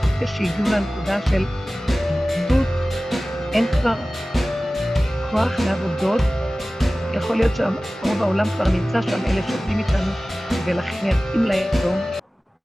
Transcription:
0.03 upright bass G1, overdriven electric guitar G2 D3, lead electric guitar E5, kick, closed hi-hat
0.42 upright bass C2, overdriven electric guitar G2 D3, closed hi-hat
0.64 upright bass B1, overdriven electric guitar G2 E3, lead electric guitar F5, snare, closed hi-hat
1.04 overdriven electric guitar G2 E3, lead electric guitar E5, closed hi-hat
1.25 upright bass G1, overdriven electric guitar G2 D3, lead electric guitar B4, kick, closed hi-hat
1.66 upright bass B1, overdriven electric guitar G2 D3, closed hi-hat
1.87 upright bass E1, overdriven electric guitar G2 E3, lead electric guitar D5, kick, snare, closed hi-hat
2.28 overdriven electric guitar G2 E3, closed hi-hat
2.47 upright bass F1, overdriven electric guitar F2 C3, lead electric guitar B4 C5, kick, closed hi-hat
2.90 overdriven electric guitar F2 C3, closed hi-hat
3.10 upright bass C2, overdriven electric guitar F2 D3, lead electric guitar C5, snare, closed hi-hat
3.52 overdriven electric guitar F2 D3, snare, closed hi-hat
3.72 upright bass D#2, overdriven electric guitar F2 C3, lead electric guitar D#5, kick, closed hi-hat
4.13 overdriven electric guitar F2 C3, closed hi-hat
4.34 upright bass D2, overdriven electric guitar F2 D3, lead electric guitar D5, kick, snare, closed hi-hat
4.74 upright bass A#1, overdriven electric guitar F2 D3, closed hi-hat
4.95 upright bass C2, overdriven electric guitar C3 G3, lead electric guitar C5, kick, closed hi-hat
5.36 upright bass F2, overdriven electric guitar C3 G3, closed hi-hat
5.57 upright bass E2, overdriven electric guitar C3 A3, snare, closed hi-hat
5.98 overdriven electric guitar C3 A3, upright piano G5, closed hi-hat
6.19 upright bass C2, overdriven electric guitar C3 G3, upright piano E5, kick, closed hi-hat
6.40 upright piano D5
6.58 upright bass E2, overdriven electric guitar C3 G3, upright piano C5, closed hi-hat
6.80 upright bass E2, overdriven electric guitar C3 A3, upright piano D5, kick, snare, closed hi-hat
7.02 upright piano C5
7.20 overdriven electric guitar C3 A3, upright piano A4, closed hi-hat
7.41 upright bass E2, overdriven electric guitar C3 G3, upright piano G4, kick, closed hi-hat
7.63 upright piano A4
7.82 overdriven electric guitar C3 G3, upright piano G4, closed hi-hat
8.03 upright bass G2, overdriven electric guitar C3 A3, upright piano E4, snare, closed hi-hat
8.44 overdriven electric guitar C3 A3, upright piano E4, closed hi-hat
8.65 upright bass A#2, overdriven electric guitar C3 G3, upright piano G3 E4, kick, snare
9.06 overdriven electric guitar C3 G3, lead electric guitar G5, snare
9.27 upright bass A2, overdriven electric guitar C3 A3, kick, snare
9.49 snare
9.67 upright bass G2, overdriven electric guitar C3 A3, lead electric guitar E5
9.85 upright bass C2, lead electric guitar D#5, kick, crash
9.89 overdriven electric guitar C3 G3, lead electric guitar E5
10.29 upright bass F2, overdriven electric guitar C3 G3, lead electric guitar E5, closed hi-hat
10.49 upright bass E2, overdriven electric guitar C3 A3, lead electric guitar G5, snare, closed hi-hat
10.90 overdriven electric guitar C3 A3, lead electric guitar E5, closed hi-hat
11.11 upright bass C2, overdriven electric guitar C3 G3, lead electric guitar C5, kick, closed hi-hat
11.51 upright bass E2, overdriven electric guitar C3 G3, lead electric guitar D5, closed hi-hat
11.72 upright bass E2, overdriven electric guitar C3 A3, kick, snare, closed hi-hat
12.12 overdriven electric guitar C3 A3, lead electric guitar D5, closed hi-hat

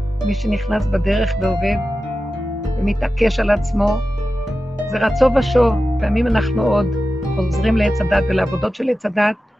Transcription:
Already playing: upright bass G1, steel-string acoustic guitar G2 B3 F4 B4 D5
0.21 steel-string acoustic guitar D5
0.51 steel-string acoustic guitar B4
0.80 upright bass G1, steel-string acoustic guitar G2 E5
1.12 steel-string acoustic guitar E5
1.42 upright bass G1, steel-string acoustic guitar F5
1.71 upright bass D2, steel-string acoustic guitar C3
2.03 steel-string acoustic guitar D3
2.33 steel-string acoustic guitar E3
2.63 upright bass F1, steel-string acoustic guitar F3 A4
2.95 steel-string acoustic guitar A4
3.26 steel-string acoustic guitar F5
3.56 upright bass F1, steel-string acoustic guitar F3
3.87 steel-string acoustic guitar D5
4.18 steel-string acoustic guitar A4
4.47 upright bass F1, steel-string acoustic guitar F3 D#5
4.79 steel-string acoustic guitar D#5
5.08 upright bass F1, steel-string acoustic guitar F5
5.39 upright bass C2, steel-string acoustic guitar F3
5.69 steel-string acoustic guitar D#3
5.99 steel-string acoustic guitar D3
6.30 upright bass C2, steel-string acoustic guitar C3 E4 G4 A#4
6.63 steel-string acoustic guitar A#4
6.94 steel-string acoustic guitar A#4
7.23 upright bass C2, steel-string acoustic guitar C3 G4 C5
7.53 steel-string acoustic guitar G4 C5
7.84 steel-string acoustic guitar G4 A#4
8.13 upright bass C2, steel-string acoustic guitar C3 G4 A#4
8.46 steel-string acoustic guitar C5

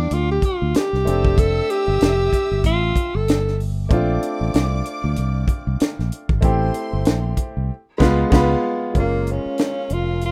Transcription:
Already playing: grand piano G3 A#3 D4 F4, tenor saxophone D4, violin section D5 D6
0.11 fingered electric bass D2, tenor saxophone F4, closed hi-hat
0.32 tenor saxophone G4
0.42 tenor saxophone F4, kick, closed hi-hat
0.62 fingered electric bass D2
0.74 tenor saxophone G4, muted fingered electric bass stroke, snare, closed hi-hat
0.93 fingered electric bass C2, snare
1.05 fingered electric bass F1, grand piano A3 C4 D4 G4, violin section E5 E6, closed hi-hat
1.25 kick
1.38 tenor saxophone A4, kick, closed hi-hat
1.70 tenor saxophone G4, closed hi-hat
1.88 fingered electric bass G1
2.01 fingered electric bass F1, snare, closed hi-hat
2.33 kick, closed hi-hat
2.51 fingered electric bass G1
2.64 fingered electric bass A1, tenor saxophone F4, kick, closed hi-hat
2.96 kick, closed hi-hat
3.15 fingered electric bass G1, tenor saxophone A4
3.28 snare, closed hi-hat
3.48 snare
3.60 open hi-hat
3.89 fingered electric bass A#1, grand piano A3 C4 D4 F4, violin section D5 D6, kick, closed hi-hat
4.23 closed hi-hat
4.41 fingered electric bass A1
4.54 fingered electric bass C2, snare, closed hi-hat
4.86 closed hi-hat
5.04 fingered electric bass D2
5.16 fingered electric bass C2, closed hi-hat
5.48 kick, closed hi-hat
5.67 fingered electric bass C2
5.80 muted fingered electric bass stroke, snare, closed hi-hat
5.99 fingered electric bass A#1, snare
6.12 closed hi-hat
6.29 fingered electric bass G#1, kick
6.41 fingered electric bass A1, grand piano A3 C4 E4 G4, violin section C5 C6, kick, closed hi-hat
6.74 closed hi-hat
6.93 fingered electric bass G1
7.05 fingered electric bass A#1, snare, closed hi-hat
7.37 kick, closed hi-hat
7.57 fingered electric bass C2
7.98 fingered electric bass C#2, grand piano G#3 B3 F4, violin section B4 B5, kick, snare, crash
8.30 fingered electric bass C#2, grand piano G#3 B3 F4, violin section B4 B5, kick, snare, crash
8.94 fingered electric bass F#1, grand piano G#3 A#3 C#4 F4, violin section C#4 A#4 F5, kick, closed hi-hat
8.99 tenor saxophone A#3
9.27 closed hi-hat
9.32 tenor saxophone C#4
9.46 muted fingered electric bass stroke
9.58 snare, closed hi-hat
9.90 fingered electric bass F1, tenor saxophone F4, closed hi-hat
10.21 closed hi-hat
10.25 tenor saxophone F4

